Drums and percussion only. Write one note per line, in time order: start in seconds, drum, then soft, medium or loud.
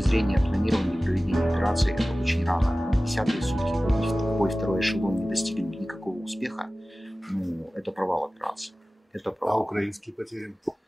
0.06 kick medium
0.06 closed hi-hat medium
0.37 kick medium
0.37 closed hi-hat medium
0.54 closed hi-hat soft
0.70 snare loud
0.70 closed hi-hat medium
0.85 closed hi-hat soft
1.02 closed hi-hat medium
1.17 closed hi-hat medium
1.33 closed hi-hat medium
1.50 closed hi-hat soft
1.65 closed hi-hat medium
1.81 kick medium
1.81 closed hi-hat soft
1.97 snare medium
1.97 closed hi-hat medium
2.31 closed hi-hat medium
2.45 closed hi-hat soft
2.62 kick medium
2.62 closed hi-hat medium
2.77 closed hi-hat soft
2.93 kick medium
2.93 closed hi-hat medium
3.10 closed hi-hat soft
3.26 snare medium
3.26 closed hi-hat medium
3.41 closed hi-hat soft
3.58 closed hi-hat medium
3.73 closed hi-hat soft
3.89 kick medium
3.89 open hi-hat medium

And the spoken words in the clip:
зрения планирования и проведения операции это очень рано. На десятые сутки вводить в бой второй эшелон, не достигнуть никакого успеха, ну, это провал операции. Это провал. А украинские потери?